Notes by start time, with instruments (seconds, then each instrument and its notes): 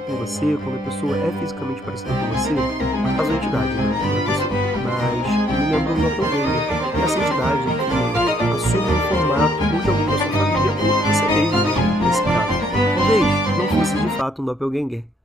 0.07 cello section G2, harpsichord G2 C4 D#4, cello G#3, violin section G#4 D#5, viola section C5
0.34 cello section G2, harpsichord G2, viola section C5, violin section D#5
0.59 cello section G2, harpsichord G2, cello G3, violin section G4 G5, viola section C5
0.84 cello section G2, harpsichord G2, viola section C5, violin section F5
0.97 violin section D#5
1.06 cello section G2, harpsichord G2 B3 D4, viola section B4, violin section D5
1.33 cello section G2, harpsichord G2, viola section B4, violin section C5
1.58 cello section G2, harpsichord G2, viola section B4, violin section B4
1.83 harpsichord G2, cello section G2, viola section B4, violin section D5
1.97 violin section C5
2.05 double bass section C2, cello section C3, harpsichord C3 C4 D#4, cello G3, viola section C4, violin section G4 G5
2.20 viola section D#4
2.32 double bass section C2, cello section C3, harpsichord C3, cello G#3, viola section C4, violin section G#4 G#5
2.44 cello A#3, viola section D#4, violin section A#4 A#5
2.56 double bass section C2, cello section C3, harpsichord C3, cello C4, viola section C4, violin section C5 C6
2.69 viola section D#4
2.80 double bass section C2, harpsichord C3, cello section C3, cello A#3, viola section C4, violin section A#4 A#5
2.93 cello G#3, viola section D#4, violin section G#4 G#5
3.05 double bass section C2, cello section C3, harpsichord C3, cello G3, viola section C4, violin section G4 G5
3.17 cello C4, viola section D#4, violin section C5 C6
3.29 double bass section C2, harpsichord C3, cello section C3, cello A#3, viola section C4, violin section A#4 A#5
3.42 cello G#3, viola section D#4, violin section G#4 G#5
3.54 double bass section C2, harpsichord C3, cello section C3, cello G3, viola section C4, violin section G4 G5
3.66 viola section D#4
3.78 double bass section C2, harpsichord C3, cello section C3, cello G#3, viola section C4, violin section G#4 G#5
3.90 cello A#3, viola section D#4, violin section A#4 A#5
3.99 double bass section G1, harpsichord G2 D4 F4, cello section G2, cello B3, viola section G4, violin section B4 B5
4.15 viola section F4
4.26 double bass section G1, harpsichord G2, cello section G2, cello D4, viola section G4, violin section D5 D6
4.38 cello C4, viola section F4, violin section C5 C6
4.50 double bass section G1, harpsichord G2, cello section G2, cello B3, viola section G4, violin section B4 B5
4.63 viola section F4
4.75 double bass section G1, harpsichord G2, cello section G2, cello G3, violin section G4 G5, viola section G4
4.87 cello C4, viola section F4, violin section C5 C6
4.97 double bass section C2, cello section C3, harpsichord C3 D#4 G4, cello A#3, viola section C4, violin section A#4 A#5
5.12 viola section D#4
5.24 double bass section C2, cello section C3, harpsichord C3, cello G#3, viola section C4, violin section G#4 G#5
5.36 viola section D#4
5.47 double bass section C2, cello section C3, harpsichord C3, cello G3, viola section C4, violin section G4 G5
5.60 viola section D#4
5.72 double bass section C2, harpsichord C3, cello section C3, cello F3, viola section C4, violin section F4 F5
5.85 cello D#3, viola section D#4, violin section D#4 D#5
5.95 double bass section D#2, cello section D#3, harpsichord D#3 D#4 G4, cello A#3, viola section A#4, violin section A#4 A#5
6.09 viola section G4
6.21 double bass section D#2, cello section D#3, harpsichord D#3, cello C4, viola section A#4, violin section C5 C6
6.33 cello D4, viola section G4, violin section D5 D6
6.45 double bass section D#2, cello section D#3, harpsichord D#3, cello D#4, viola section A#4, violin section D#5 D#6
6.58 viola section G4
6.69 double bass section D#2, cello section D#3, harpsichord D#3, cello D4, viola section A#4, violin section D5 D6
6.82 cello C4, viola section G4, violin section C5 C6
6.94 double bass section D#2, cello section D#3, harpsichord D#3, cello A#3, violin section A#4 A#5, viola section A#4
7.06 cello D#4, viola section G4, violin section D#5 D#6
7.18 double bass section D#2, cello section D#3, harpsichord D#3, cello D4, viola section A#4, violin section D5 D6
7.30 cello C4, viola section G4, violin section C5 C6
7.42 double bass section D#2, harpsichord D#3, cello section D#3, cello A#3, violin section A#4 A#5, viola section A#4
7.55 viola section G4
7.66 double bass section D#2, cello section D#3, harpsichord D#3, cello A#3, violin section A#4 A#5, viola section A#4
7.78 cello C4, viola section G4, violin section C5 C6
7.87 double bass section A#1, harpsichord A#3 F4 G#4, cello D4, violin section D5 D6
7.92 harpsichord A#2, cello section A#2, viola section A#4
8.03 viola section G#4
8.15 double bass section A#1, cello section A#2, harpsichord A#2, cello F4, viola section A#4, violin section F5 F6
8.27 cello D#4, viola section G#4, violin section D#5 D#6
8.39 double bass section A#1, cello section A#2, harpsichord A#2, cello D4, viola section A#4, violin section D5 D6
8.52 viola section G#4
8.63 double bass section A#1, cello section A#2, harpsichord A#2, cello A#3, violin section A#4 A#5, viola section A#4
8.75 cello D#4, viola section G#4, violin section D#5 D#6
8.84 harpsichord A#3 D#4 G4, cello D4, viola section A#4
8.88 harpsichord D#2, double bass section D#2, cello section D#2, violin section D5 D6
9.00 viola section G4
9.12 cello section D#2, harpsichord D#2, double bass section D#2, cello C4, viola section A#4, violin section C5 C6
9.24 viola section G4
9.35 cello section D#2, harpsichord D#2, double bass section D#2, cello A#3, viola section A#4, violin section A#4 A#5
9.48 viola section G4
9.59 harpsichord D#2, cello section D#2, double bass section D#2, cello G#3, violin section G#4 G#5, viola section A#4
9.71 cello G3, viola section G4, violin section G4 G5
9.80 harpsichord A#3 D#4 G4, cello A#3
9.84 double bass section G1, cello section G2, harpsichord G2, viola section G4, violin section A#4 A#5
9.96 viola section D#4
10.08 double bass section G1, cello section G2, harpsichord G2, cello C4, viola section G4, violin section C5 C6
10.20 cello D4, viola section D#4, violin section D5 D6
10.31 double bass section G1, cello section G2, harpsichord G2, cello D#4, viola section G4, violin section D#5 D#6
10.44 viola section D#4
10.55 double bass section G1, cello section G2, harpsichord G2, cello C4, viola section G4, violin section C5 C6
10.67 cello A#3, viola section D#4, violin section A#4 A#5
10.76 harpsichord G#3 D#4, cello C4, viola section C4
10.80 double bass section G#1, cello section G#2, harpsichord G#2, violin section C5 C6
10.93 viola section D#4
11.03 double bass section G#1, cello section G#2, harpsichord G#2, viola section C4, cello D4, violin section D5 D6
11.17 viola section D#4
11.28 double bass section G#1, cello section G#2, harpsichord G#2, viola section C4, cello D#4, violin section D#5 D#6
11.41 viola section D#4
11.52 double bass section G#1, cello section G#2, harpsichord G#2, viola section C4, cello F4, violin section F5 F6
11.64 cello D#4, viola section D#4, violin section D#5 D#6
11.73 harpsichord G#3 D4 F4, cello G#3, violin section G#4
11.77 double bass section F1, cello section F2, harpsichord F2, viola section F4, violin section G#5
11.89 viola section D4
12.01 double bass section F1, cello section F2, harpsichord F2, cello A#3, viola section F4, violin section A#4 A#5
12.12 cello C4, viola section D4, violin section C5 C6
12.24 double bass section F1, cello section F2, harpsichord F2, cello D4, viola section F4, violin section D5 D6
12.37 viola section D4
12.48 double bass section F1, cello section F2, harpsichord F2, cello C4, viola section F4, violin section C5 C6
12.61 cello A#3, viola section D4, violin section A#4 A#5
12.69 cello B3, harpsichord D4
12.73 double bass section G1, cello section G2, harpsichord G2, viola section B3, violin section B4 B5
12.86 viola section D4
12.98 double bass section G1, cello section G2, harpsichord G2, viola section B3, cello C4, violin section C5 C6
13.10 viola section D4
13.21 double bass section G1, cello section G2, harpsichord G2, viola section B3, cello D4, violin section D5 D6
13.34 viola section D4
13.46 double bass section G1, cello section G2, harpsichord G2, viola section B3, cello C4, violin section C5 C6
13.59 cello B3, viola section D4, violin section B4 B5
13.68 cello section D#2, double bass section D#2, harpsichord D#2 C4 D#4, cello G3, viola section D#4, violin section G4 G5
13.84 viola section C4
13.95 cello section D#2, double bass section D#2, harpsichord D#2, cello G#3, viola section D#4, violin section G#4 G#5
14.07 cello A#3, viola section C4, violin section A#4 A#5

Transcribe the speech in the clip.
com você, quando a pessoa é fisicamente parecida com você, no caso a entidade, né? Não é a pessoa. Mas me lembra um doppelganger, que é essa entidade que assume um formato ou de alguém da sua família ou de você mesmo, né? Nesse caso. Talvez não fosse de fato um doppelganger,